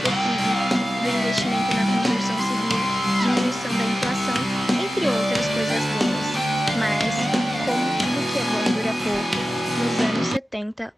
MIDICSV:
0, 0, Header, 1, 5, 480
1, 0, Start_track
1, 0, Tempo, 663717
1, 35, Time_signature, 4, 2, 24, 8
1, 7500, End_track
2, 0, Start_track
2, 0, Title_t, "Lead electric guitar"
2, 0, Program_c, 0, 29
2, 48, Note_on_c, 0, 79, 81
2, 417, Note_off_c, 0, 79, 0
2, 417, Note_on_c, 0, 77, 81
2, 535, Note_off_c, 0, 77, 0
2, 543, Note_on_c, 0, 77, 87
2, 772, Note_off_c, 0, 77, 0
2, 775, Note_on_c, 0, 76, 78
2, 1011, Note_off_c, 0, 76, 0
2, 1025, Note_on_c, 0, 79, 92
2, 1460, Note_off_c, 0, 79, 0
2, 1503, Note_on_c, 0, 83, 97
2, 1732, Note_off_c, 0, 83, 0
2, 1735, Note_on_c, 0, 84, 101
2, 1962, Note_off_c, 0, 84, 0
2, 1970, Note_on_c, 0, 84, 102
2, 2412, Note_off_c, 0, 84, 0
2, 3648, Note_on_c, 0, 74, 88
2, 4123, Note_on_c, 0, 81, 107
2, 4134, Note_off_c, 0, 74, 0
2, 4599, Note_off_c, 0, 81, 0
2, 4602, Note_on_c, 0, 79, 105
2, 4820, Note_off_c, 0, 79, 0
2, 4840, Note_on_c, 0, 77, 101
2, 5206, Note_off_c, 0, 77, 0
2, 5206, Note_on_c, 0, 79, 87
2, 5534, Note_off_c, 0, 79, 0
2, 5561, Note_on_c, 0, 79, 94
2, 5803, Note_off_c, 0, 79, 0
2, 5813, Note_on_c, 0, 80, 82
2, 7213, Note_off_c, 0, 80, 0
2, 7500, End_track
3, 0, Start_track
3, 0, Title_t, "Distorted electric guitar"
3, 0, Program_c, 1, 30
3, 39, Note_on_c, 1, 48, 98
3, 47, Note_on_c, 1, 55, 91
3, 57, Note_on_c, 1, 60, 85
3, 756, Note_off_c, 1, 60, 0
3, 759, Note_on_c, 1, 60, 93
3, 767, Note_off_c, 1, 55, 0
3, 770, Note_on_c, 1, 55, 95
3, 773, Note_off_c, 1, 48, 0
3, 776, Note_on_c, 1, 48, 67
3, 1461, Note_off_c, 1, 60, 0
3, 1466, Note_off_c, 1, 48, 0
3, 1467, Note_off_c, 1, 55, 0
3, 1475, Note_on_c, 1, 48, 91
3, 1486, Note_on_c, 1, 55, 98
3, 1492, Note_on_c, 1, 60, 93
3, 1939, Note_off_c, 1, 48, 0
3, 1944, Note_off_c, 1, 55, 0
3, 1947, Note_off_c, 1, 60, 0
3, 1951, Note_on_c, 1, 48, 91
3, 1962, Note_on_c, 1, 55, 93
3, 1967, Note_on_c, 1, 60, 99
3, 2657, Note_off_c, 1, 48, 0
3, 2661, Note_off_c, 1, 60, 0
3, 2662, Note_off_c, 1, 55, 0
3, 2670, Note_on_c, 1, 60, 99
3, 2681, Note_on_c, 1, 55, 83
3, 2686, Note_on_c, 1, 48, 71
3, 3376, Note_off_c, 1, 60, 0
3, 3381, Note_off_c, 1, 48, 0
3, 3382, Note_off_c, 1, 55, 0
3, 3389, Note_on_c, 1, 48, 74
3, 3397, Note_on_c, 1, 55, 83
3, 3406, Note_on_c, 1, 60, 91
3, 3856, Note_off_c, 1, 48, 0
3, 3860, Note_off_c, 1, 55, 0
3, 3864, Note_off_c, 1, 60, 0
3, 3868, Note_on_c, 1, 50, 80
3, 3878, Note_on_c, 1, 57, 106
3, 3883, Note_on_c, 1, 62, 105
3, 4575, Note_off_c, 1, 50, 0
3, 4577, Note_off_c, 1, 62, 0
3, 4580, Note_off_c, 1, 57, 0
3, 4586, Note_on_c, 1, 62, 95
3, 4595, Note_on_c, 1, 57, 86
3, 4604, Note_on_c, 1, 50, 80
3, 5294, Note_off_c, 1, 50, 0
3, 5294, Note_off_c, 1, 62, 0
3, 5299, Note_off_c, 1, 57, 0
3, 5303, Note_on_c, 1, 50, 80
3, 5311, Note_on_c, 1, 57, 94
3, 5318, Note_on_c, 1, 62, 88
3, 5773, Note_off_c, 1, 50, 0
3, 5777, Note_off_c, 1, 57, 0
3, 5780, Note_off_c, 1, 62, 0
3, 5788, Note_on_c, 1, 40, 88
3, 5797, Note_on_c, 1, 47, 90
3, 5803, Note_on_c, 1, 52, 96
3, 6495, Note_off_c, 1, 40, 0
3, 6497, Note_off_c, 1, 52, 0
3, 6500, Note_off_c, 1, 47, 0
3, 6506, Note_on_c, 1, 52, 92
3, 6516, Note_on_c, 1, 47, 86
3, 6523, Note_on_c, 1, 40, 78
3, 7214, Note_off_c, 1, 40, 0
3, 7214, Note_off_c, 1, 52, 0
3, 7219, Note_off_c, 1, 47, 0
3, 7223, Note_on_c, 1, 40, 84
3, 7234, Note_on_c, 1, 47, 85
3, 7242, Note_on_c, 1, 52, 88
3, 7500, Note_off_c, 1, 40, 0
3, 7500, Note_off_c, 1, 47, 0
3, 7500, Note_off_c, 1, 52, 0
3, 7500, End_track
4, 0, Start_track
4, 0, Title_t, "Picked electric bass"
4, 0, Program_c, 2, 34
4, 39, Note_on_c, 2, 36, 97
4, 201, Note_off_c, 2, 36, 0
4, 281, Note_on_c, 2, 36, 81
4, 442, Note_off_c, 2, 36, 0
4, 515, Note_on_c, 2, 36, 93
4, 678, Note_off_c, 2, 36, 0
4, 760, Note_on_c, 2, 36, 92
4, 921, Note_off_c, 2, 36, 0
4, 995, Note_on_c, 2, 36, 99
4, 1158, Note_off_c, 2, 36, 0
4, 1237, Note_on_c, 2, 36, 88
4, 1399, Note_off_c, 2, 36, 0
4, 1477, Note_on_c, 2, 36, 94
4, 1639, Note_off_c, 2, 36, 0
4, 1715, Note_on_c, 2, 36, 90
4, 1877, Note_off_c, 2, 36, 0
4, 1957, Note_on_c, 2, 36, 94
4, 2119, Note_off_c, 2, 36, 0
4, 2199, Note_on_c, 2, 36, 77
4, 2360, Note_off_c, 2, 36, 0
4, 2438, Note_on_c, 2, 36, 92
4, 2599, Note_off_c, 2, 36, 0
4, 2677, Note_on_c, 2, 36, 95
4, 2839, Note_off_c, 2, 36, 0
4, 2911, Note_on_c, 2, 36, 98
4, 3075, Note_off_c, 2, 36, 0
4, 3153, Note_on_c, 2, 36, 83
4, 3316, Note_off_c, 2, 36, 0
4, 3392, Note_on_c, 2, 36, 101
4, 3555, Note_off_c, 2, 36, 0
4, 3634, Note_on_c, 2, 36, 93
4, 3796, Note_off_c, 2, 36, 0
4, 3871, Note_on_c, 2, 38, 87
4, 4035, Note_off_c, 2, 38, 0
4, 4107, Note_on_c, 2, 38, 75
4, 4272, Note_off_c, 2, 38, 0
4, 4350, Note_on_c, 2, 38, 102
4, 4514, Note_off_c, 2, 38, 0
4, 4586, Note_on_c, 2, 38, 93
4, 4751, Note_off_c, 2, 38, 0
4, 4827, Note_on_c, 2, 38, 91
4, 4992, Note_off_c, 2, 38, 0
4, 5066, Note_on_c, 2, 38, 88
4, 5231, Note_off_c, 2, 38, 0
4, 5299, Note_on_c, 2, 38, 98
4, 5467, Note_off_c, 2, 38, 0
4, 5541, Note_on_c, 2, 41, 100
4, 5708, Note_off_c, 2, 41, 0
4, 5788, Note_on_c, 2, 28, 104
4, 5952, Note_off_c, 2, 28, 0
4, 6025, Note_on_c, 2, 28, 75
4, 6191, Note_off_c, 2, 28, 0
4, 6264, Note_on_c, 2, 28, 84
4, 6430, Note_off_c, 2, 28, 0
4, 6508, Note_on_c, 2, 28, 85
4, 6673, Note_off_c, 2, 28, 0
4, 6747, Note_on_c, 2, 28, 97
4, 6912, Note_off_c, 2, 28, 0
4, 6988, Note_on_c, 2, 28, 85
4, 7152, Note_off_c, 2, 28, 0
4, 7227, Note_on_c, 2, 28, 102
4, 7392, Note_off_c, 2, 28, 0
4, 7471, Note_on_c, 2, 32, 91
4, 7500, Note_off_c, 2, 32, 0
4, 7500, End_track
5, 0, Start_track
5, 0, Title_t, "Drums"
5, 38, Note_on_c, 9, 49, 99
5, 40, Note_on_c, 9, 36, 124
5, 110, Note_off_c, 9, 49, 0
5, 112, Note_off_c, 9, 36, 0
5, 277, Note_on_c, 9, 46, 64
5, 349, Note_off_c, 9, 46, 0
5, 513, Note_on_c, 9, 46, 88
5, 514, Note_on_c, 9, 38, 115
5, 586, Note_off_c, 9, 46, 0
5, 587, Note_off_c, 9, 38, 0
5, 756, Note_on_c, 9, 46, 62
5, 828, Note_off_c, 9, 46, 0
5, 995, Note_on_c, 9, 46, 86
5, 997, Note_on_c, 9, 36, 121
5, 1067, Note_off_c, 9, 46, 0
5, 1070, Note_off_c, 9, 36, 0
5, 1239, Note_on_c, 9, 36, 84
5, 1242, Note_on_c, 9, 46, 69
5, 1311, Note_off_c, 9, 36, 0
5, 1314, Note_off_c, 9, 46, 0
5, 1362, Note_on_c, 9, 38, 30
5, 1434, Note_off_c, 9, 38, 0
5, 1482, Note_on_c, 9, 46, 87
5, 1483, Note_on_c, 9, 38, 112
5, 1554, Note_off_c, 9, 46, 0
5, 1555, Note_off_c, 9, 38, 0
5, 1718, Note_on_c, 9, 46, 64
5, 1791, Note_off_c, 9, 46, 0
5, 1956, Note_on_c, 9, 46, 88
5, 1958, Note_on_c, 9, 36, 116
5, 2029, Note_off_c, 9, 46, 0
5, 2030, Note_off_c, 9, 36, 0
5, 2194, Note_on_c, 9, 46, 62
5, 2266, Note_off_c, 9, 46, 0
5, 2436, Note_on_c, 9, 46, 91
5, 2437, Note_on_c, 9, 38, 112
5, 2508, Note_off_c, 9, 46, 0
5, 2509, Note_off_c, 9, 38, 0
5, 2673, Note_on_c, 9, 46, 68
5, 2745, Note_off_c, 9, 46, 0
5, 2911, Note_on_c, 9, 46, 89
5, 2914, Note_on_c, 9, 36, 108
5, 2983, Note_off_c, 9, 46, 0
5, 2986, Note_off_c, 9, 36, 0
5, 3149, Note_on_c, 9, 46, 66
5, 3152, Note_on_c, 9, 36, 86
5, 3222, Note_off_c, 9, 46, 0
5, 3224, Note_off_c, 9, 36, 0
5, 3392, Note_on_c, 9, 38, 125
5, 3392, Note_on_c, 9, 46, 94
5, 3464, Note_off_c, 9, 46, 0
5, 3465, Note_off_c, 9, 38, 0
5, 3635, Note_on_c, 9, 46, 74
5, 3707, Note_off_c, 9, 46, 0
5, 3872, Note_on_c, 9, 36, 119
5, 3872, Note_on_c, 9, 46, 83
5, 3944, Note_off_c, 9, 36, 0
5, 3944, Note_off_c, 9, 46, 0
5, 4114, Note_on_c, 9, 46, 66
5, 4187, Note_off_c, 9, 46, 0
5, 4345, Note_on_c, 9, 38, 112
5, 4345, Note_on_c, 9, 46, 83
5, 4417, Note_off_c, 9, 46, 0
5, 4418, Note_off_c, 9, 38, 0
5, 4584, Note_on_c, 9, 46, 62
5, 4657, Note_off_c, 9, 46, 0
5, 4828, Note_on_c, 9, 36, 112
5, 4829, Note_on_c, 9, 46, 85
5, 4900, Note_off_c, 9, 36, 0
5, 4902, Note_off_c, 9, 46, 0
5, 5067, Note_on_c, 9, 36, 82
5, 5069, Note_on_c, 9, 46, 60
5, 5140, Note_off_c, 9, 36, 0
5, 5142, Note_off_c, 9, 46, 0
5, 5189, Note_on_c, 9, 38, 34
5, 5262, Note_off_c, 9, 38, 0
5, 5306, Note_on_c, 9, 38, 126
5, 5306, Note_on_c, 9, 46, 91
5, 5378, Note_off_c, 9, 46, 0
5, 5379, Note_off_c, 9, 38, 0
5, 5549, Note_on_c, 9, 46, 61
5, 5621, Note_off_c, 9, 46, 0
5, 5783, Note_on_c, 9, 46, 83
5, 5786, Note_on_c, 9, 36, 108
5, 5855, Note_off_c, 9, 46, 0
5, 5859, Note_off_c, 9, 36, 0
5, 6027, Note_on_c, 9, 46, 67
5, 6099, Note_off_c, 9, 46, 0
5, 6264, Note_on_c, 9, 46, 90
5, 6265, Note_on_c, 9, 38, 112
5, 6337, Note_off_c, 9, 38, 0
5, 6337, Note_off_c, 9, 46, 0
5, 6504, Note_on_c, 9, 46, 64
5, 6576, Note_off_c, 9, 46, 0
5, 6744, Note_on_c, 9, 46, 90
5, 6746, Note_on_c, 9, 36, 110
5, 6816, Note_off_c, 9, 46, 0
5, 6818, Note_off_c, 9, 36, 0
5, 6985, Note_on_c, 9, 46, 63
5, 7057, Note_off_c, 9, 46, 0
5, 7223, Note_on_c, 9, 38, 72
5, 7295, Note_off_c, 9, 38, 0
5, 7345, Note_on_c, 9, 48, 62
5, 7417, Note_off_c, 9, 48, 0
5, 7459, Note_on_c, 9, 45, 94
5, 7500, Note_off_c, 9, 45, 0
5, 7500, End_track
0, 0, End_of_file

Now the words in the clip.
do PIB, do investimento na construção civil, diminuição da inflação, entre outras coisas boas. Mas, como tudo que é bom dura pouco, nos anos 70